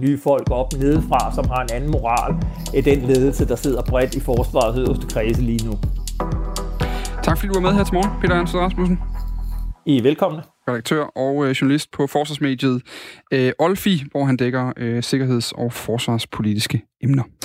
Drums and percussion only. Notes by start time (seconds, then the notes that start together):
0.47 kick
0.71 closed hi-hat
0.95 kick
1.20 closed hi-hat
1.44 kick
1.69 closed hi-hat
1.93 kick
2.17 closed hi-hat
2.42 kick
2.66 closed hi-hat
2.90 kick
3.15 closed hi-hat
3.39 kick
3.64 closed hi-hat
3.88 kick
4.12 closed hi-hat
4.37 kick
4.61 closed hi-hat
4.86 kick
5.10 closed hi-hat
5.34 kick
5.59 closed hi-hat
5.83 kick
6.08 closed hi-hat
6.32 kick
6.56 closed hi-hat
6.81 kick
7.05 closed hi-hat
7.29 kick
7.54 closed hi-hat
7.78 kick
8.03 closed hi-hat
8.27 kick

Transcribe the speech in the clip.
nye folk op nedefra, som har en anden moral end den ledelse, der sidder bredt i forsvarets øverste kredse lige nu. Tak fordi du var med her til morgen, Peter Ernst Rasmussen. I er velkomne. Redaktør og øh, journalist på forsvarsmediet øh, Olfi, hvor han dækker øh, sikkerheds- og forsvarspolitiske emner.